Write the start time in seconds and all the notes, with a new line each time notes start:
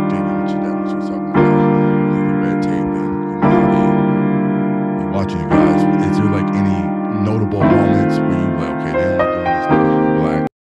Already playing: D#3 G3 D4 F4
1.34 D3 G3 A#3 F4
3.42 D3 G3 A#3 E4
3.51 F4
5.51 D#3 G3 D4 D#4
5.60 F4
7.60 D#3 A3 C4 E4
7.70 F4
8.94 C5
9.19 D#5
9.46 G5
9.69 D#3 A#3 C4 G4